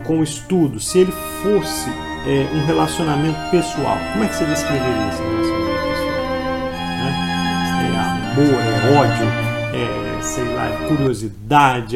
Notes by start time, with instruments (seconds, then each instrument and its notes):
Already playing: cello A#2, viola D4
0.87 cello D#2, viola D#4, violin D#5 D#6
1.61 violin G5 G6
1.84 violin A#5 A#6
2.34 viola D#4, violin G#5 G#6
3.06 violin G5 G6
3.28 violin F5 F6
3.75 cello E2, viola C4, violin E5 E6
4.23 viola D4
4.70 viola C4
5.16 viola E4, violin C5 C6
5.66 viola D4
6.18 viola C4
6.73 cello F2, viola C4, violin G#5 G#6
7.73 violin G5 G6
8.22 cello A#2, viola D4, violin F5 F6
9.23 violin D5 D6
9.75 cello D#2, viola D#4, violin D#5 D#6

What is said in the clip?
com o estudo, se ele fosse é, um relacionamento pessoal, como é que você descreveria esse relacionamento pessoal? Né? Nossa, É amor, é ódio, é, sei lá, é curiosidade,